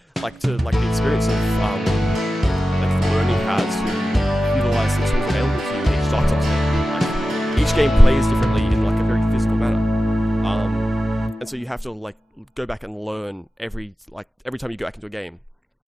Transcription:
0.16 snare
0.44 mid tom
0.59 floor tom
0.73 A1 A2 E3 A3 B3 E4, kick, ride
1.01 E3
1.28 E3 A3 B3 E4, ride
1.58 A3 B3 E4
1.86 G1 E3 A3 B3 E4, snare, ride
2.15 A3 B3 E4, ride
2.43 F#1 F#2 C#3 F#3 A3 C#4 F#4, kick, ride
2.72 F#3
3.01 F#3 A3 C#4 F#4, ride
3.31 F#3 A3 C#4 F#4
3.58 F#3 A3 C#4, snare, ride
3.62 F#4
3.86 F#3 A3 C#4 F#4, ride
4.14 G1 G2 D3 G3 B3 D4 G4 B4 D5, kick, ride
4.44 G3
4.72 G3 B3 D4 G4, ride
4.99 G3 B3 D4 G4
5.27 C#2 G3 B3 D4 G4, snare, ride
5.58 B3, ride
5.84 D2 D3 F#3 A3 D4 E4, kick, ride
5.89 E4 F#4 A4 D5
6.15 F#3
6.43 F#3 A3 D4 E4, ride
6.73 A3 D4 E4
7.00 F#3 A3 D4 E4, snare, ride
7.29 A3 D4 E4, ride
7.53 A2
7.57 A1 A2 E3 A3 C#4 E4 A4 C#5, kick, crash
7.63 A3
7.68 C#4
7.73 E4
8.43 mid tom
8.58 floor tom
8.71 kick

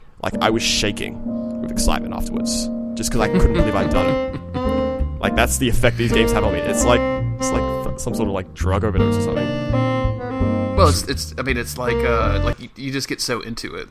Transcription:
0.32 C2 G2 A#3 D#4 D5
1.25 A#2 C4 F4 D#5
1.74 C2 G2 A#3 D#4
1.79 D5
2.34 A#2 C4 F4 D#5
3.18 C2 F3 A#3 D#4 G4
3.55 D#2 D4
3.78 F3 A#3 D#4 G4
3.92 G2 C4
4.16 muted upright bass stroke
4.28 F2
4.54 C4
4.65 D#2 A3 D4 G4 A#4
5.00 D2
5.22 F3 A#3 D#4 F4, muted upright bass stroke
5.36 C2
5.72 A#1
6.08 G1 F3 A#3 D#4 G4
6.12 A#3
6.43 D2 D4
6.66 F3 A#3 D#4 G4, muted upright bass stroke
6.80 C2 C4
7.16 A#1
7.39 C4, muted upright bass stroke
7.52 C2 G3 C4 F4 A4
7.89 D2
8.10 F3 A#3 D#4 G4, muted upright bass stroke
8.24 D#2
8.61 F2
8.97 G2 D#3 F3 A#3 G4
9.32 C3 D4
9.69 A#2
9.74 C4
10.04 A2
10.18 B3
10.31 C4
10.40 G2 F3 A#3 D#4 G4
10.77 F2
10.99 muted upright bass stroke
11.13 D#2
11.49 D2
11.85 C2 A#3
12.22 F1 D4

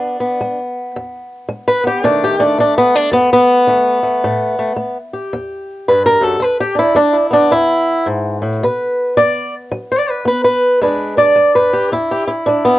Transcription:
Already playing: E2 B3 D4
0.20 B3
0.41 G#3
0.96 E2
1.49 G#3
1.68 B4
1.84 B3 G4
2.04 B2 D#3 A3 D4
2.24 G4
2.39 A3 D4
2.58 D#3 D4
2.78 B3
2.95 D4
3.12 F#2 B3
3.33 B3
3.67 D#3 A3
4.03 A3
4.24 A2 A3
4.59 A3
4.76 A3
5.13 G4
5.33 E2
5.88 G2 B4
6.06 A#4
6.21 F#2 A4
6.40 E2 B4
6.60 G4
6.75 D4 E4
6.95 G#3 D4
7.13 E4
7.31 B3 D4
7.51 E2 E4
8.06 G#2
8.42 A2
8.63 B2 B4
9.17 B3 D5
9.72 F#3
9.92 D5
10.10 B4
10.25 B3 B4
10.44 B4
10.81 E2 G#3 D4 B4
11.17 D4 D5
11.36 G#3
11.55 B4
11.73 G4
11.92 E2 E4
12.11 G4
12.27 E4
12.46 G#3 D4
12.65 B3

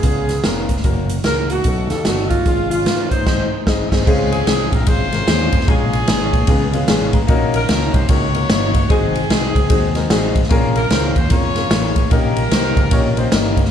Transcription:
Already playing: B3 F4 G#4
0.03 C#2 C#3 B3 C#4 F4 G#4, kick, closed hi-hat
0.29 snare, closed hi-hat
0.43 F1 B3 C#4 F4 A#4, snare, closed hi-hat
0.69 kick, closed hi-hat
0.77 snare
0.83 F#1 A#3 C#4 F#4 A#4, kick, closed hi-hat
1.09 closed hi-hat
1.23 C#2 A#3 C#4 F#4 G#4 A#4, snare, closed hi-hat
1.50 A3 D#4 F#4, closed hi-hat
1.64 B1 B2 B3 C#4 D#4 A4, kick, closed hi-hat
1.90 D#2 A4, snare, closed hi-hat
2.05 G1 A3 B3 C#4 D#4 F#4 A4, snare, closed hi-hat
2.30 F4, kick, closed hi-hat
2.45 G#1 G#2 G#3 C#4 F4 G#4, kick, closed hi-hat
2.70 G#3 C#4 F4, closed hi-hat
2.85 G#2 G#3 C#4 F4 A#4, snare, closed hi-hat
3.10 D#4 G#4 C5, kick, closed hi-hat
3.26 G#1 G#2 G#3 C4 D#4 G#4, kick, snare, crash
3.66 G#1 G#3 C4 D#4 G#4, kick, snare
3.91 G#1 G#3 C4 D#4 G#4, kick, snare, crash
4.06 C#2 C#3 G#3 C4 C#4 F4 G#4, kick, crash
4.32 C4 F4 G#4, ride
4.46 C2 G#3 C4 C#4 F4 G#4, snare, ride
4.72 A#1 A#4, kick, ride
4.87 G#1 G#3 C4 C#4 F4 G#4 C5, kick, ride
5.11 G#3 C4 C#4 F4 A#4, snare, ride
5.26 D#2 G#3 C4 C#4 F4 G#4, snare, ride
5.52 F2, kick, ride
5.61 snare
5.67 A#1 A#2 G#3 A#3 C#4 F4 G#4, kick, ride
5.93 ride
6.07 G#1 G#3 A#3 C#4 F4 G#4, snare, ride
6.33 A#1, kick, ride
6.47 C#2 C#3 G#3 B3 C#4 F4 G#4, kick, ride
6.72 G#3 B3 C#4 F4 G#4 F5, ride
6.88 A1 G#3 B3 C#4 F4 G#4 G#5, snare, ride
7.13 A#5, kick, ride
7.27 A#1 A#2 A#3 C#4 D#4 F#4 A#4, kick, ride
7.54 C#4 D#4 A#4, ride
7.68 C#2 A#3 C#4 D#4 F#4 A#4, snare, ride
7.94 C2 C5, kick, ride
8.08 C#2 A#3 C#4 D#4 F#4 A#4 C#5, kick, ride
8.33 A#3 C#4 D#4 F#4 A#4, ride
8.49 G1 A#3 C#4 D#4 F#4 C#5, snare, ride
8.74 kick, ride
8.89 G#1 G#2 G#3 C4 D#4 F#4 G#4, kick, ride
9.15 ride
9.29 C2 G#3 C4 D#4 F#4 G#4, snare, ride
9.55 C#2, kick, ride
9.69 D#2 G#3 C4 D#4 F#4 G#4, kick, ride
9.94 G#3 C4 D#4 F#4 A#4, snare, ride
10.10 A1 G#3 C4 D#4 F#4 G#4, snare, ride
10.36 kick, ride
10.44 snare
10.49 A#1 A#2 A#3 C#4 F4 G#4 A#4, kick, ride
10.76 C#4 F4 A#4, ride
10.90 C#2 A#3 C#4 F4 G#4 C5, snare, ride
11.16 D#2 C5, kick, ride
11.30 F2 A#3 C#4 F4 G#4 A#4 C#5, kick, ride
11.54 A#3 C#4 F4 G#4 A#4, snare, ride
11.70 A1 A#3 C#4 F4 G#4 A#4, snare, ride
11.96 kick, ride
12.10 A#1 A#2 A#3 C#4 D#4 G4 A#4, kick, ride
12.36 ride
12.50 C2 A#3 C#4 D#4 G4 C5, snare, ride
12.77 C#2, kick, ride
12.91 A#1 A#3 C#4 D#4 G4 C#5, kick, ride
13.16 A#3 C#4 D#4 G4 C5, ride
13.31 G1 A#3 C#4 D#4 G4 A#4, snare, ride
13.57 kick, ride
13.65 snare

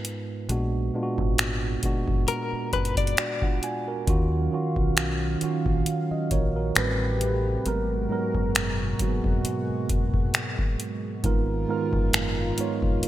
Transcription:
Already playing: G#2 G#3 B3 D#4 F4 B4
0.05 closed hi-hat
0.49 A#1 A#2 G#3 B3 D4 F#4, closed hi-hat
0.93 A#2 G#3 B3 D4 F4
1.03 F#4
1.18 G#1, kick
1.38 finger snap, closed hi-hat
1.83 A#2 G#3 B3 D4 F#4, kick, closed hi-hat
2.08 F#1, kick
2.28 A#4, closed hi-hat
2.53 muted fingered electric bass stroke
2.73 F#1 B4, kick, closed hi-hat
2.85 closed hi-hat
2.97 D5, kick, closed hi-hat
3.07 closed hi-hat
3.17 D4 F#4 D5, finger snap, closed hi-hat
3.42 D4 F4 F#5, kick
3.63 G#5, closed hi-hat
3.88 F#4 A#4
4.07 D#2 D#3 F#3 C#4 F4 F#4 F5, kick, closed hi-hat
4.52 D#3 C#4 F4 F#4
4.76 B1, kick
4.97 finger snap, closed hi-hat
5.41 D#3 C#4 F4 F#4, muted fingered electric bass stroke, closed hi-hat
5.66 A#1, kick
5.86 closed hi-hat
6.11 D#5, muted fingered electric bass stroke
6.31 A#1 A#4 C#5, kick, closed hi-hat
6.56 F#4 A#4
6.75 A1 A2 C3 G3 A3 C4 G4 B4, finger snap, closed hi-hat
7.21 closed hi-hat
7.65 G#1 G#2 B2 F#3 G#3 B3 F#4 A#4, closed hi-hat
8.09 G#2 F#3 B3 A#4
8.35 F#1, kick
8.55 finger snap, closed hi-hat
8.99 G#2 F#3 A#3 F#4, muted fingered electric bass stroke, kick, closed hi-hat
9.08 B3
9.24 F1, kick
9.45 F#3, closed hi-hat
9.69 muted fingered electric bass stroke
9.89 F1, kick, closed hi-hat
10.14 kick
10.34 finger snap, closed hi-hat
10.59 kick
10.80 closed hi-hat
11.23 G#1 G#2 D#3 G#3 B3 D#4 F4 A#4, kick, closed hi-hat
11.68 G#2 G#3 B3 D#4 F4 A#4
11.93 F#1, kick
12.13 finger snap, closed hi-hat
12.58 G#2 G#3 B3 D#4 F4 C#5, muted fingered electric bass stroke, closed hi-hat
12.82 F1, kick
13.03 closed hi-hat

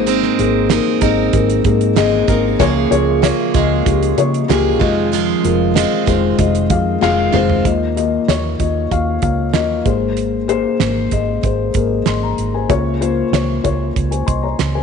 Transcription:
Already playing: G#1 G#2 A#3 G#4 C5
0.07 G#3 C4 D#4 A#4, closed hi-hat
0.23 snare
0.38 G#1 A#3 G#4 A#4, closed hi-hat
0.69 G#3 A#3 C4 D#4 G#4 A#4, snare, closed hi-hat
1.01 G#1 A#3 C4 D#4 G#4 A#4 D#5, kick, closed hi-hat
1.33 G#1 A#3 G#4 A#4, kick, closed hi-hat
1.50 closed hi-hat
1.64 G#2 A#3 G#4 A#4, kick, closed hi-hat
1.81 closed hi-hat
1.96 G#1 G#3 A#3 C4 D#4 G#4 A#4 D#5, snare, closed hi-hat
2.27 G#1 A#3 C4 D#4 G#4 A#4, kick, closed hi-hat
2.59 C#2 C#3 F3 G#3 A#3 F4 G#4 C#5, kick, closed hi-hat
2.90 C#2 A#3 F4 C#5, closed hi-hat
3.22 G#3 A#3 F4 G#4 C#5, snare, closed hi-hat
3.54 C#2 G#3 A#3 F4 G#4 D#5, kick, closed hi-hat
3.85 C#2 A#3 F4 G4, kick, closed hi-hat
4.03 closed hi-hat
4.17 C#3 A#3 F4 C#5, closed hi-hat
4.34 closed hi-hat
4.48 C#2 G#3 A#3 F4 G4 G#4, snare, closed hi-hat
4.79 F1 D#3 G#3 C4 F4 D#5, kick, crash
5.12 F2 D#3 F3 G#3 C4 F4, closed hi-hat
5.43 F1 G#3 F4 A#4, closed hi-hat
5.74 D#3 G#3 C4 F4 D#5, snare, closed hi-hat
6.06 F1 D#3 G#3 C4 F4 C5, kick, closed hi-hat
6.38 F1 G#3 F4 D#5, kick, closed hi-hat
6.55 closed hi-hat
6.69 F2 G#3 F4 F5, kick, closed hi-hat
7.01 F1 D#3 G#3 C4 F4 F5, snare
7.32 F1 D#3 G#3 C4 F4 C5, mid tom
7.50 floor tom
7.65 D#2 D#3 A#3 F4 D#5, kick, closed hi-hat
7.96 A#3 F4 D#5, closed hi-hat
8.28 D#2 A#3 F4 C#5, snare, closed hi-hat
8.59 D#2 A#3 F4 D#5, kick, closed hi-hat
8.90 D#2 A#3 F4 F5, kick, closed hi-hat
9.22 C#2 A#3 F4 F5, kick, closed hi-hat
9.53 D#2 A#3 F4 D#5, snare, closed hi-hat
9.85 G#1 G#2 A#3 G#4 C5, kick, closed hi-hat
10.17 closed hi-hat
10.48 A#3 G#4 C5, closed hi-hat
10.80 G#1 A#3 G#4 A#4, snare, closed hi-hat
11.11 G#1 A#3 G#4 D#5, kick, closed hi-hat
11.43 G#1 A#3 G#4 C5, kick, closed hi-hat
11.74 G#1 A#3 G#4 A#4, kick, closed hi-hat
12.06 G#1 D#5 C6, snare, closed hi-hat
12.23 A#5
12.38 G#1, closed hi-hat
12.54 C5 G#5
12.69 C#2 C#3 A#3 F4 C#5, kick, closed hi-hat
13.00 A#3 F4 C5, closed hi-hat
13.32 C#2 A#3 F4 C#5, snare, closed hi-hat
13.63 C#2 A#3 F4 C#5, kick, closed hi-hat
13.96 C#2, kick, closed hi-hat
14.11 C5 G#5, closed hi-hat
14.26 C2 D#5 C6, kick, closed hi-hat
14.43 C#5 A#5
14.59 C#2, snare, closed hi-hat
14.75 C5 G#5

